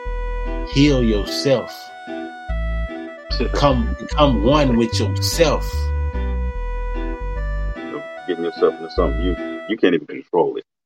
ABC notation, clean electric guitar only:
X:1
M:4/4
L:1/8
Q:"Swing 16ths" 1/4=74
K:Em
V:1 name="Clean electric guitar"
z [B,EG] z [B,EG] z [B,EG] z [B,EG] | z [B,DG] z [B,DG] z [B,DG] z [B,DG] | z [B,EG] z [B,EG] z [B,EG] z [B,EG] |]